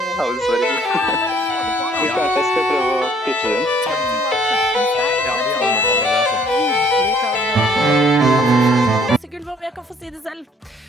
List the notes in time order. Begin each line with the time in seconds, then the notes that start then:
Already playing: C5
0.41 B4
0.62 A4 E5
0.85 G4 A5
1.06 E4
1.29 G5
1.50 F#5
1.93 E5
2.15 F#4 F#5
2.37 A5
2.80 G5
3.02 A4 F#5
3.24 E5
3.45 B4
3.67 D5
3.88 C5 D#5
4.31 A4 F#5
4.53 G5
4.74 B4 F#5
4.96 E5
5.18 C5
5.40 D#5
5.61 G4 E5
5.83 B4
6.04 D5 F#5
6.26 C5
6.48 B4 G5
6.70 A4
6.91 B4
7.13 C5
7.34 A4 E5
7.56 A2 D5
7.78 D3 C5
7.99 A4
8.21 C3 C5
8.43 B2
8.87 A2
9.08 B2 B4 D5